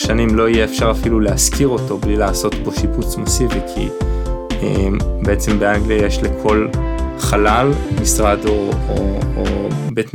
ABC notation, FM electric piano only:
X:1
M:4/4
L:1/8
Q:1/4=121
K:C
V:1 name="FM electric piano"
[CEGc] [CEGc] [CEGA] [CEGB] [CEGd] [CEGc] [CEGc] [CEGc] | [CFAc] [CFAc] [CFAc] [CFAc] [CFAc] [CFAc] [CFAc] [CFAc] | [CFAc] [CFAc] [CFAc] [CFAc] [CFAd] [CFAc] [CFAc] [CFAc] | [CEGc] [CEGc] [CEGc] [CEGc] [CEGc] [CEGc] [CEGc] [CEGB] |
[CEGc] [CEGc] [CEGB] [CEGc] [CEGc] [CEGc] [CEGc] [A,DFA] |]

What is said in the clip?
שנים לא יהיה אפשר אפילו להשכיר אותו בלי לעשות בו שיפוץ מסיבי, כי בעצם באנגליה יש לכל חלל, משרד או, או, או בית